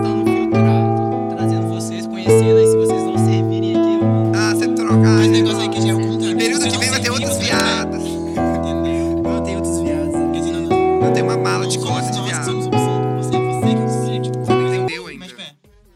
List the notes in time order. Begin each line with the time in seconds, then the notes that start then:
Already playing: A2 E3 G3 B3 G4
0.26 F#4
0.52 A2 G4
1.12 B3
1.39 A2
2.26 A2 A4
2.89 F#4
3.14 A2
3.74 E4
4.01 A2 B3
4.61 B3
4.89 A2
5.48 G4
5.76 A2
6.35 B3
6.63 G2
7.22 F#2
7.50 E2 E3 G#3 D4 F#4
8.37 E2
9.24 E2
9.86 D4
10.14 E2
10.71 F#4
11.01 B2 D#3 A3 C#4
11.89 B2
12.46 F#4
12.72 B2 G#4
13.33 F#4
13.62 B2 A3
14.47 B2 F#4